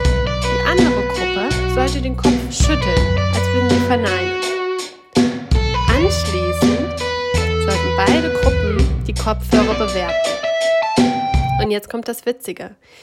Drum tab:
HH |xxxxxxxx|xxxxxxxx|xxxxxxxx|xxxxxxxx|
SD |--o---o-|--o---o-|--o---o-|--o---o-|
BD |o------o|o------o|o------o|o------o|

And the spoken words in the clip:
Die andere Gruppe sollte den Kopf schütteln, als würden sie verneinen. Anschließend sollten beide Gruppen die Kopfhörer bewerten. Und jetzt kommt das Witzige.